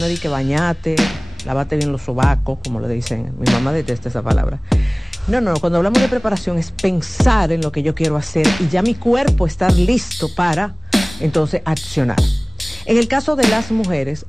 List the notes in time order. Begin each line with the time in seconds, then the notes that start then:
0.16 closed hi-hat
0.58 closed hi-hat
0.97 snare, closed hi-hat
1.40 closed hi-hat
1.81 closed hi-hat
2.23 kick, closed hi-hat
2.65 closed hi-hat
3.06 closed hi-hat
3.46 snare, closed hi-hat
3.88 closed hi-hat
4.30 kick, closed hi-hat
4.72 kick, closed hi-hat
5.13 closed hi-hat
5.56 closed hi-hat
5.95 snare, closed hi-hat
6.36 closed hi-hat
6.79 closed hi-hat
7.20 kick, closed hi-hat
7.62 closed hi-hat
8.04 closed hi-hat
8.44 snare, closed hi-hat
8.86 closed hi-hat
9.28 kick, closed hi-hat
9.69 kick, closed hi-hat, tambourine
10.11 closed hi-hat, tambourine
10.53 closed hi-hat
10.93 snare, closed hi-hat, tambourine
11.35 closed hi-hat
11.77 closed hi-hat, tambourine
12.18 kick, closed hi-hat, tambourine
12.60 closed hi-hat, tambourine
13.02 closed hi-hat
13.43 snare, closed hi-hat, tambourine
13.84 closed hi-hat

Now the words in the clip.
no es de que bañate, lavate bien los sobacos, como le dicen, mi mamá detesta esa palabra. No, no, cuando hablamos de preparación es pensar en lo que yo quiero hacer y ya mi cuerpo estar listo para entonces accionar. En el caso de las mujeres